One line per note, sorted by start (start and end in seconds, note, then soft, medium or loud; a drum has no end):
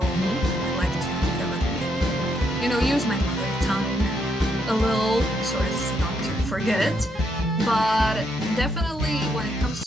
0.00 0.17 F1 medium
0.00 0.22 F2 loud
0.00 0.20 C3 medium
0.00 3.04 C4 loud
0.00 0.14 F4 loud
0.00 0.14 A4 loud
0.00 0.15 C5 loud
0.00 kick loud
0.00 crash medium
0.04 0.23 F3 loud
0.22 0.37 F1 loud
0.22 0.41 F2 medium
0.22 0.41 C3 loud
0.22 0.42 F3 medium
0.22 0.38 F4 medium
0.22 0.38 A4 medium
0.22 0.38 B4 medium
0.22 0.78 C5 loud
0.41 0.57 F1 medium
0.41 0.60 F2 loud
0.41 0.60 C3 loud
0.41 0.61 F3 loud
0.41 0.74 F4 medium
0.41 0.74 A4 medium
0.41 0.74 B5 medium
0.41 kick loud
0.41 snare loud
0.41 crash medium
0.61 0.76 F1 loud
0.61 0.81 F2 medium
0.61 0.82 C3 medium
0.61 0.82 F3 medium
0.81 0.97 D2 medium
0.81 1.00 F2 loud
0.81 1.02 C3 loud
0.81 1.02 F3 loud
0.81 1.13 F4 medium
0.81 1.13 A4 medium
0.81 1.02 B4 loud
0.81 1.13 C5 medium
0.81 kick loud
0.81 crash medium
1.00 1.15 F1 loud
1.00 1.20 F2 medium
1.00 1.20 C3 loud
1.00 1.21 F3 medium
1.00 1.40 A4 loud
1.21 1.51 F1 medium
1.21 1.39 F2 loud
1.21 1.40 C3 medium
1.21 1.40 F3 loud
1.21 1.53 F4 medium
1.21 1.54 A4 medium
1.21 1.54 D5 medium
1.21 kick loud
1.21 snare loud
1.21 crash medium
1.40 1.59 F2 medium
1.40 1.60 C3 medium
1.40 1.61 F3 medium
1.40 1.60 A4 medium
1.61 1.77 F1 medium
1.61 1.78 F2 medium
1.61 1.79 C3 loud
1.61 1.80 F3 loud
1.61 1.78 F4 loud
1.61 1.78 A4 medium
1.61 1.78 D5 loud
1.61 kick loud
1.61 crash medium
1.79 1.96 F1 medium
1.79 1.99 F2 medium
1.79 2.01 C3 medium
1.79 2.01 F3 loud
1.79 1.97 F4 medium
1.79 1.97 A4 medium
1.79 2.37 C5 loud
1.79 1.97 C5 medium
2.00 2.16 F1 medium
2.00 2.19 F2 loud
2.00 2.20 C3 loud
2.00 2.20 F3 loud
2.00 2.33 F4 medium
2.00 2.32 A4 medium
2.00 2.33 D5 medium
2.00 kick loud
2.00 snare loud
2.00 crash medium
2.20 2.35 F1 medium
2.20 2.39 F2 medium
2.20 2.40 C3 medium
2.20 2.41 F3 loud
2.38 2.56 D2 loud
2.38 2.60 F2 loud
2.38 2.61 C3 loud
2.38 2.62 F3 loud
2.38 2.60 B4 loud
2.38 kick loud
2.38 crash medium
2.43 2.73 F4 medium
2.43 2.73 A4 medium
2.43 2.73 C5 medium
2.59 2.74 F1 medium
2.59 2.80 F2 medium
2.59 2.81 C3 loud
2.59 2.83 F3 loud
2.59 2.97 A4 loud
2.81 2.96 B1 loud
2.81 3.00 F2 medium
2.81 3.00 C3 loud
2.81 3.01 F3 loud
2.81 3.01 F4 medium
2.81 3.01 A4 medium
2.81 3.01 C5 medium
2.81 kick loud
2.81 snare loud
2.81 crash medium
2.98 3.15 C2 loud
2.98 3.33 E4 medium
2.98 3.33 G4 medium
2.98 3.18 A4 medium
3.03 3.22 C3 medium
3.03 3.22 G3 medium
3.03 3.23 C4 loud
3.03 3.33 C5 loud
3.20 3.35 C2 loud
3.20 3.40 C3 medium
3.20 3.42 G3 loud
3.20 3.42 C4 loud
3.20 kick loud
3.20 crash medium
3.37 3.55 C2 loud
3.37 3.62 C3 medium
3.37 3.95 B4 loud
3.42 3.62 G3 medium
3.42 3.63 C4 loud
3.42 3.56 E4 medium
3.42 3.57 G4 medium
3.42 3.57 C5 medium
3.60 3.76 C2 medium
3.60 3.81 C3 loud
3.60 3.82 G3 loud
3.60 3.92 C4 medium
3.60 3.82 C4 loud
3.60 3.91 E4 medium
3.60 3.91 G4 medium
3.60 kick loud
3.60 snare loud
3.60 crash medium
3.80 3.95 C2 loud
3.80 3.99 C3 loud
3.80 4.00 G3 medium
3.80 4.01 C4 medium
3.99 4.15 A2 loud
3.99 4.21 C3 medium
3.99 4.21 G3 medium
3.99 4.22 C4 loud
3.99 4.30 E4 medium
3.99 4.31 G4 medium
3.99 4.19 A4 medium
3.99 4.31 D5 medium
3.99 kick loud
3.99 crash medium
4.17 4.34 C2 medium
4.17 4.39 G4 medium
4.22 4.40 C3 medium
4.22 4.41 G3 loud
4.22 4.41 C4 loud
4.40 4.70 C2 loud
4.40 4.61 C3 loud
4.40 4.61 G3 loud
4.40 4.62 C4 loud
4.40 4.71 E4 medium
4.40 4.71 G4 medium
4.40 4.61 G4 medium
4.40 4.71 C5 medium
4.40 kick loud
4.40 snare loud
4.40 crash medium
4.59 4.80 C3 medium
4.59 4.81 G3 medium
4.59 4.78 B4 medium
4.63 4.81 C4 medium
4.79 4.95 C2 medium
4.79 4.99 C3 loud
4.79 5.00 G3 loud
4.79 5.00 C4 loud
4.79 4.95 E4 medium
4.79 4.95 G4 medium
4.79 4.95 A4 loud
4.79 5.95 C5 loud
4.79 kick loud
4.79 crash medium
5.00 5.15 C2 medium
5.00 5.17 C3 medium
5.00 5.18 G3 loud
5.00 5.19 C4 medium
5.00 5.16 E4 medium
5.00 5.16 G4 medium
5.00 5.16 B4 medium
5.18 5.35 C2 medium
5.18 5.38 C3 loud
5.18 5.38 G3 loud
5.18 5.39 C4 loud
5.18 5.51 E4 medium
5.18 5.51 G4 medium
5.18 5.52 C5 medium
5.18 kick loud
5.18 snare loud
5.18 crash medium
5.39 5.55 C2 loud
5.39 5.57 C3 medium
5.39 5.58 G3 medium
5.39 5.59 C4 medium
5.58 5.75 A2 loud
5.58 5.77 C3 loud
5.58 5.78 G3 medium
5.58 5.79 C4 loud
5.58 5.91 E4 medium
5.58 5.91 G4 medium
5.58 5.91 C5 loud
5.58 kick loud
5.58 crash medium
5.79 5.94 C2 medium
5.79 5.97 C3 medium
5.79 5.98 G3 loud
5.79 5.99 C4 loud
5.98 6.29 B1 loud
5.98 6.17 C3 loud
5.98 6.19 G3 loud
5.98 6.19 C4 loud
5.98 6.30 E4 loud
5.98 6.30 G4 medium
5.98 6.30 C5 loud
5.98 kick loud
5.98 snare medium
6.19 6.38 C3 medium
6.19 6.39 G3 medium
6.19 6.39 C4 medium
6.19 mid tom loud
6.29 floor tom loud
6.39 kick loud
6.39 open hi-hat medium
6.57 6.77 A1 loud
6.57 6.78 A2 loud
6.57 6.79 G4 medium
6.76 6.98 A1 medium
6.76 6.96 A2 medium
6.76 6.79 B4 medium
6.76 open hi-hat medium
6.80 7.00 C5 loud
6.80 snare loud
6.99 7.21 C5 medium
6.99 kick medium
7.15 7.38 E2 loud
7.15 7.39 E3 loud
7.15 7.18 G#4 medium
7.15 open hi-hat medium
7.19 7.40 A4 medium
7.19 kick loud
7.39 7.80 A4 loud
7.39 kick medium
7.59 7.78 G1 loud
7.59 7.79 G2 loud
7.59 snare loud
7.59 open hi-hat medium
7.79 7.98 A1 medium
7.79 7.99 A2 loud
7.99 8.19 C2 medium
7.99 8.19 C3 loud
7.99 kick loud
7.99 open hi-hat medium
8.19 8.39 D2 loud
8.19 8.39 D3 loud
8.39 8.59 A1 medium
8.39 8.58 A2 loud
8.39 snare loud
8.39 open hi-hat medium
8.59 8.79 A1 medium
8.59 8.76 A2 medium
8.59 kick medium
8.80 kick loud
8.80 open hi-hat medium
9.00 9.38 D2 loud
9.00 9.40 D3 loud
9.00 kick medium
9.21 snare loud
9.21 open hi-hat medium
9.39 9.59 C2 loud
9.39 9.60 C3 medium
9.61 kick loud
9.61 crash loud
9.80 9.83 A1 loud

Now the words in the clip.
mm-hmm. I'd like to pivot, maybe, you know, use my mother tongue a little so as not to forget it. But definitely when it comes